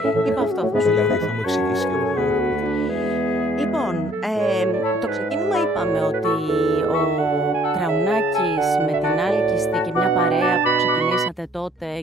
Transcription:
X:1
M:6/8
L:1/16
Q:3/8=85
K:A
V:1 name="Flute"
e A c e z c e G B e G z | a3 g3 f6 | e8- e2 z2 | z4 a z4 z b z |
z4 c' z4 z c' z | z4 a z4 z a z | z4 a z4 z a z | [K:Bm] d'2 d'2 d'2 d'2 d'2 d'2 |]
V:2 name="Clarinet"
C E, A, C z A, B, E, G, B, E, z | C6 B,3 A,3 | G,6 G,2 F,2 A2 | c3 d c2 B2 e2 d2 |
c2 c B A2 A4 e2 | f3 g f2 e2 a2 g2 | f2 f e d2 d4 z2 | [K:Bm] f3 g a2 b3 c' b2 |]
V:3 name="French horn"
A3 G F2 G4 z2 | F3 B A2 G2 F2 D2 | B,8- B,2 z2 | E6 G6 |
F6 E6 | F6 G6 | F12 | [K:Bm] D8- D2 z2 |]
V:4 name="Oboe"
e4 z2 B6 | c6 B6 | G8- G z3 | z4 E z4 z E z |
z4 A z4 z A z | z4 A z4 z A z | z4 F z4 z F z | [K:Bm] F2 F2 F2 F2 F2 F2 |]
V:5 name="Bassoon" clef=bass
A,, A,, A,, A,, z A,, G,, G,, G,, G,, G,, z | F,,6 D,,6 | E,,8- E,,2 z2 | A,,4- A,, z G,,4- G,, z |
A,,4- A,, z E,,4- E,, z | D,4- D, z C,4- C, z | D,4- D, z A,,4- A,, z | [K:Bm] B,,4- B,, z B,,4- B,, z |]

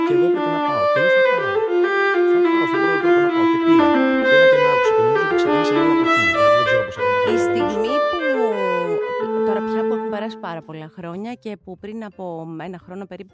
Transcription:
X:1
M:6/8
L:1/16
Q:3/8=66
K:Flyd
V:1 name="Viola"
F2 D2 d2 c2 B G A F | G2 F2 E2 G2 F2 E2 | [K:Am] E D C2 c2 B2 A2 G F | [D^G]2 E2 e2 d2 c2 B2 |
F2 D A d2 c A B2 ^G B | [A,A]6 z6 |]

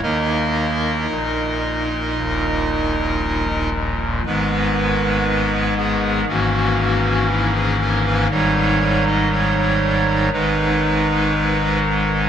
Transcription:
X:1
M:4/4
L:1/16
Q:1/4=59
K:G#m
V:1 name="Pipe organ"
[DAd]12- [DAd]2 z2 | B6 G2 F4 E G A B | c3 d c4 B6 z2 |]
V:2 name="Pipe organ" clef=bass
[D,,D,A,]4 [A,,,A,,]4 [D,,,D,,]8 | [G,,,G,,D,G,B,]8 [G,,,G,,E,A,C]8 | [G,,,G,,D,=G,D]8 [^G,,,G,,D,^G,D]8 |]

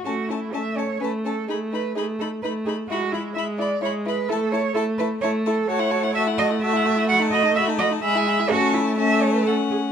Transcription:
X:1
M:3/4
L:1/16
Q:1/4=128
K:A
V:1 name="Violin"
a2 a2 a2 a2 a2 a2 | b2 b2 b2 b2 b2 b2 | b2 b2 b2 b2 b2 b2 | a2 a2 a2 a2 a2 a2 |
[K:Alyd] a f a f a f a f a f a f | b a b a b a b a b g b g | a4 a4 f4 |]
V:2 name="Cello"
F2 E2 e2 c2 B2 A2 | G2 B2 G2 A2 B2 G2 | F2 E2 e2 d2 c2 B2 | A2 c2 A2 B2 c2 A2 |
[K:Alyd] c4 e2 d2 e4 | f2 d2 e2 d2 e4 | F2 E2 e2 c B A2 G2 |]
V:3 name="Violin"
C2 C2 C2 C2 C2 C2 | ^D2 D2 D2 D2 D2 D2 | E2 E2 E2 E2 E2 E2 | E2 E2 E2 E2 E2 E2 |
[K:Alyd] F E F E F E F E F E F E | F D F D F D F D G E G E | C4 C4 C4 |]
V:4 name="Viola"
A,4 A,4 A,4 | A,4 A,4 A,4 | G,4 G,4 G,4 | A,4 A,4 A,4 |
[K:Alyd] A,12- | A,8 G,4 | A,12 |]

